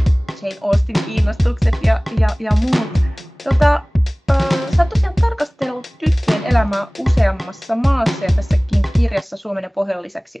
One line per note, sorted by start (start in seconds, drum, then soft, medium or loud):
0.06 kick loud
0.06 closed hi-hat medium
0.29 cross-stick medium
0.51 closed hi-hat medium
0.73 kick medium
0.73 closed hi-hat medium
0.95 snare loud
0.95 clap loud
0.95 closed hi-hat medium
1.17 kick loud
1.17 closed hi-hat medium
1.40 kick loud
1.40 closed hi-hat medium
1.62 kick loud
1.62 closed hi-hat medium
1.73 cross-stick medium
1.84 kick loud
1.84 closed hi-hat medium
2.06 cross-stick medium
2.17 kick loud
2.29 closed hi-hat medium
2.51 kick loud
2.51 closed hi-hat medium
2.56 closed hi-hat medium
2.62 closed hi-hat medium
2.68 closed hi-hat medium
2.73 snare loud
2.73 clap loud
2.73 closed hi-hat medium
2.95 kick loud
2.95 closed hi-hat medium
3.18 closed hi-hat medium
3.40 closed hi-hat medium
3.51 kick loud
3.51 cross-stick medium
3.62 kick loud
3.62 closed hi-hat medium
3.95 kick loud
4.06 closed hi-hat medium
4.28 kick medium
4.28 closed hi-hat medium
4.34 closed hi-hat medium
4.40 snare medium
4.40 closed hi-hat medium
4.45 closed hi-hat soft
4.51 snare loud
4.51 clap loud
4.51 closed hi-hat medium
4.56 closed hi-hat medium
4.62 closed hi-hat medium
4.67 closed hi-hat soft
4.73 kick loud
4.73 closed hi-hat medium
4.95 kick medium
4.95 closed hi-hat medium
5.17 kick loud
5.17 closed hi-hat medium
5.40 closed hi-hat medium
5.62 cross-stick medium
5.84 closed hi-hat medium
6.06 kick medium
6.06 closed hi-hat medium
6.12 closed hi-hat medium
6.17 closed hi-hat medium
6.23 closed hi-hat medium
6.29 snare loud
6.29 clap loud
6.29 closed hi-hat medium
6.51 kick loud
6.51 closed hi-hat medium
6.73 closed hi-hat medium
6.95 closed hi-hat medium
7.06 kick loud
7.06 cross-stick medium
7.17 kick loud
7.17 closed hi-hat medium
7.40 cross-stick medium
7.62 closed hi-hat medium
7.84 kick loud
7.84 closed hi-hat medium
8.06 snare loud
8.06 clap loud
8.06 closed hi-hat medium
8.29 kick loud
8.29 closed hi-hat medium
8.51 kick medium
8.51 closed hi-hat medium
8.73 kick loud
8.73 closed hi-hat medium
8.84 cross-stick medium
8.95 kick loud
8.95 closed hi-hat medium
9.17 cross-stick medium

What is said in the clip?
Jane Austen kiinnostukset ja, ja, ja muut. Tota, Sä oot tosiaan tarkastellut tyttöjen elämää useammassa maassa ja tässäkin kirjassa Suomen ja Pohjan lisäksi